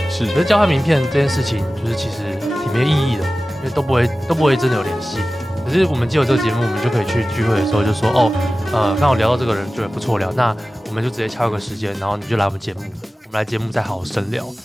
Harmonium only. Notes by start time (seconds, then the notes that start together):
Already playing: C#2 G#2
1.29 C#2 G#2
5.17 C#2 G#2
8.96 C#2 G#2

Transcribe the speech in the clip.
是，可是交换名片这件事情，就是其实挺没意义的，因为都不会都不会真的有联系。可是我们借有这个节目，我们就可以去聚会的时候就说哦，呃，刚好聊到这个人，觉得不错聊，那我们就直接敲个时间，然后你就来我们节目，我们来节目再好好深聊。